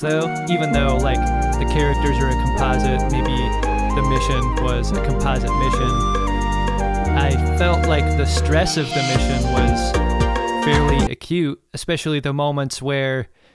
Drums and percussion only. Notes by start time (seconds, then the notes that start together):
0.10 shaker
0.21 shaker
0.36 shaker
0.47 shaker
0.63 shaker
0.74 shaker
0.89 shaker
1.00 shaker
1.15 shaker
1.26 shaker
1.42 shaker
1.53 shaker
1.68 shaker
1.79 shaker
1.94 shaker
2.06 shaker
2.20 shaker
2.31 shaker
2.46 shaker
2.58 shaker
2.73 shaker
2.84 shaker
2.99 shaker
3.10 shaker
3.25 cross-stick, shaker
3.37 shaker
3.52 shaker
3.63 cross-stick, shaker
3.78 shaker
3.90 shaker
4.04 shaker
4.16 cross-stick, shaker
4.31 shaker
4.42 shaker
4.57 cross-stick, shaker
4.68 shaker
4.84 shaker
4.94 shaker
5.10 shaker
5.20 shaker
5.36 shaker
5.47 shaker
5.63 shaker
5.73 cross-stick, shaker
5.89 shaker
6.00 shaker
6.15 cross-stick, shaker
6.27 shaker
6.41 shaker
6.52 shaker
6.67 cross-stick, shaker
6.78 shaker
6.94 shaker
7.05 shaker
7.20 shaker
7.31 shaker
7.46 shaker
7.57 shaker
7.73 shaker
7.84 cross-stick, shaker
7.99 shaker
8.11 shaker
8.25 shaker
8.37 cross-stick, shaker
8.52 shaker
9.15 kick, crash, shaker
9.30 shaker
9.41 shaker
9.56 shaker
9.68 kick, shaker
9.84 shaker
9.94 cross-stick, shaker
10.10 shaker
10.20 kick, shaker
10.36 cross-stick, shaker
10.48 shaker
10.62 shaker
10.73 kick, clap, shaker
10.88 cross-stick, shaker
10.99 open hi-hat, shaker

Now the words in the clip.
though? Even though, like, the characters are a composite, maybe the mission was a composite mission. I felt like the stress of the mission was fairly acute, especially the moments where